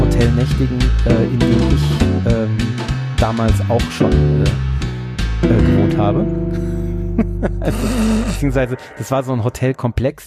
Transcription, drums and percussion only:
0.21 kick, hi-hat pedal, ride
0.40 ride
0.51 kick, ride
0.80 kick, hi-hat pedal, ride
0.99 ride
1.10 kick, ride
1.40 kick, hi-hat pedal, ride
1.50 snare
1.59 snare, ride
1.70 kick, ride
1.81 snare
1.90 snare
2.00 kick, hi-hat pedal, ride
2.29 kick, ride
2.59 kick, hi-hat pedal, ride
2.78 snare, ride
2.88 kick, ride
3.18 kick, hi-hat pedal, ride
3.37 ride
3.48 kick, ride
3.79 kick, hi-hat pedal, ride
4.12 kick, ride
4.46 kick, hi-hat pedal, ride
4.81 kick, ride
5.18 kick, hi-hat pedal, ride
5.43 ride
5.59 kick, crash
5.86 cymbal swell

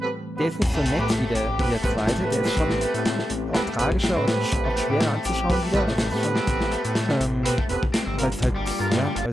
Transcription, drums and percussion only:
0.62 kick, closed hi-hat, crash
0.86 closed hi-hat
1.10 snare, closed hi-hat
1.35 closed hi-hat
1.59 kick, open hi-hat
1.83 kick, closed hi-hat
1.97 snare
2.07 snare, closed hi-hat
2.32 closed hi-hat
2.45 snare
2.57 kick, closed hi-hat
2.69 snare
2.81 closed hi-hat
2.94 closed hi-hat
3.05 snare, closed hi-hat
3.19 snare
3.30 closed hi-hat
3.55 snare, closed hi-hat
3.79 closed hi-hat
3.92 kick
4.04 snare, closed hi-hat
4.28 snare, closed hi-hat
4.52 kick, closed hi-hat
4.77 closed hi-hat
5.00 snare, closed hi-hat
5.25 closed hi-hat
5.50 kick, open hi-hat
5.74 kick, closed hi-hat
5.88 snare
5.98 snare, closed hi-hat
6.23 closed hi-hat
6.36 snare
6.47 kick, closed hi-hat
6.60 snare
6.72 closed hi-hat
6.84 closed hi-hat
6.95 snare, closed hi-hat
7.09 snare
7.21 closed hi-hat
7.46 closed hi-hat
7.58 kick
7.69 closed hi-hat
7.83 kick
7.94 snare, closed hi-hat
8.19 closed hi-hat
8.32 closed hi-hat
8.42 kick, closed hi-hat
8.67 closed hi-hat
8.92 snare, closed hi-hat
9.16 closed hi-hat

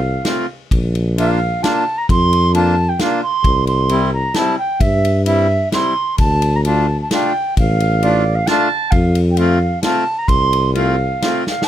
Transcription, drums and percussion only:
0.25 snare, ride
0.71 kick, ride
0.95 ride
1.18 ride
1.64 snare, ride
2.09 kick, ride
2.33 ride
2.55 ride
2.99 snare, ride
3.44 kick, ride
3.67 ride
3.89 ride
4.34 snare, ride
4.80 kick, ride
5.05 ride
5.26 ride
5.72 snare, ride
6.18 kick, ride
6.42 ride
6.65 ride
7.11 snare, ride
7.57 kick, ride
7.80 ride
8.03 ride
8.47 snare, ride
8.92 kick, ride
9.15 ride
9.37 ride
9.83 snare, ride
10.28 kick, ride
10.53 ride
10.75 ride
11.22 snare, ride
11.47 snare
11.62 snare

